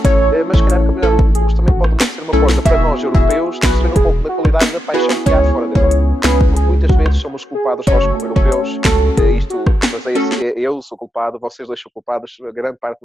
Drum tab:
HH |x---x---x---x---|x---x---x---x---|x---x---x-------|x-x-x-x-x-x-x-x-|
CP |------------x---|------x-----x---|------x---------|------x-----x---|
SD |-----------ro--o|------o----ro--o|------o----r----|------o----ro--o|
BD |o--o---o--o-----|o--o--o-o--o----|o--o---o--o-----|o--o--o-o--o----|